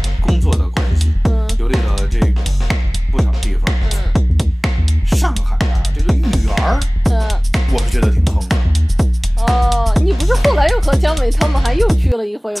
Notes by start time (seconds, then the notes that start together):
Already playing: F#1
0.04 snare, closed hi-hat, open hi-hat
0.19 D#1
0.28 kick, closed hi-hat
0.43 D#2
0.53 kick, closed hi-hat, open hi-hat
0.77 finger snap, kick, snare, closed hi-hat
0.91 D#2
1.01 closed hi-hat, open hi-hat
1.15 D#1
1.25 kick, closed hi-hat
1.49 D#1, closed hi-hat, open hi-hat
1.74 finger snap, kick, snare, closed hi-hat
1.88 F#1, closed hi-hat
1.98 closed hi-hat, open hi-hat
2.12 D#1, closed hi-hat
2.22 kick, closed hi-hat
2.36 snare
2.46 F#1, open hi-hat
2.60 D#1, snare
2.70 finger snap, kick, snare, closed hi-hat
2.85 F1
2.94 D#1, closed hi-hat, open hi-hat
3.09 D#1
3.19 kick, closed hi-hat
3.33 snare
3.43 D#1, closed hi-hat, open hi-hat
3.67 finger snap, kick, snare, closed hi-hat
3.81 F#1, snare
3.91 snare, closed hi-hat, open hi-hat
4.06 D#1
4.15 kick, closed hi-hat
4.30 D#2
4.40 kick, closed hi-hat, open hi-hat
4.64 finger snap, kick, snare, closed hi-hat
4.78 D#2
4.88 closed hi-hat, open hi-hat
5.02 D#1
5.12 kick, closed hi-hat
5.36 D#1, closed hi-hat, open hi-hat
5.61 finger snap, kick, snare, closed hi-hat
5.75 F#1, closed hi-hat
5.85 closed hi-hat, open hi-hat
5.99 D#1, closed hi-hat
6.09 kick, closed hi-hat
6.23 snare
6.33 F#1, kick, open hi-hat
6.48 D#1, snare
6.57 finger snap, kick, snare, closed hi-hat
6.72 F1
6.82 D#1, closed hi-hat, open hi-hat
6.96 D#1
7.06 kick, closed hi-hat, cabasa
7.20 snare, cabasa
7.30 D#1, closed hi-hat, open hi-hat
7.44 cabasa
7.54 finger snap, kick, snare, closed hi-hat, cabasa
7.69 F#1, snare, cabasa
7.78 snare, closed hi-hat, open hi-hat
7.93 D#1, cabasa
8.03 kick, closed hi-hat, cabasa
8.17 D#2
8.27 kick, closed hi-hat, open hi-hat
8.41 cabasa
8.51 finger snap, kick, snare, closed hi-hat, cabasa
8.65 D#2
8.75 closed hi-hat, open hi-hat
8.89 D#1, cabasa
8.99 kick, closed hi-hat, cabasa
9.14 cabasa
9.24 D#1, closed hi-hat, open hi-hat
9.38 cabasa
9.48 finger snap, kick, snare, closed hi-hat, cabasa
9.62 F#1, closed hi-hat, cabasa
9.72 closed hi-hat, open hi-hat
9.86 D#1, closed hi-hat, cabasa
9.96 kick, closed hi-hat, cabasa
10.11 snare
10.20 F#1, open hi-hat
10.35 D#1, snare, cabasa
10.45 finger snap, kick, snare, closed hi-hat, cabasa
10.59 F1
10.69 D#1, closed hi-hat, open hi-hat
10.83 D#1, cabasa
10.93 kick, closed hi-hat, cabasa
11.07 snare, cabasa
11.17 D#1, closed hi-hat, open hi-hat
11.31 cabasa
11.41 finger snap, kick, snare, closed hi-hat, cabasa
11.56 F#1, snare, cabasa
11.65 snare, closed hi-hat, open hi-hat
11.80 D#1, cabasa
11.90 kick, closed hi-hat, cabasa
12.04 D#2